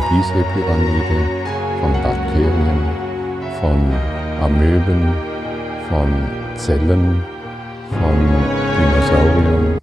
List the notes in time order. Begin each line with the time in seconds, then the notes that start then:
0.02 F#2 F#3 A#3 F#4 A#4 C#5 A#5
0.28 C#4
0.50 C#4 F#4
0.74 A#4
0.98 F#4
1.22 C#4
1.45 C#3 A#3 G#4 G#5
1.70 C#4
1.94 C#2 C#4 F#4 A#4 F#5
2.19 A#4
2.43 C#3 F#4 G#4
2.67 C#4
2.92 A#3 F#4
3.15 C#4
3.41 C#3 F#4 E5
3.65 A#4
3.91 D#2 A#2 D#3 A#3 D#4 G4 D#5 G5
4.16 D#4
4.41 D#4 G4
4.66 A#4
4.92 G4 A#4
5.42 A#2 G#4
5.92 A#1 D#4 G4
6.42 A#2 B4
6.93 G4 A#4
7.43 A#2 G4
7.90 G#1 G#2 C#3 B3 C#4 G#4 C#5, tam-tam
8.40 D#4 B4
8.88 G#4 A#4
9.36 D#3 G#4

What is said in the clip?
Gizeh-Pyramide, von Bakterien, von Amöben, von Zellen, von Dinosauriern,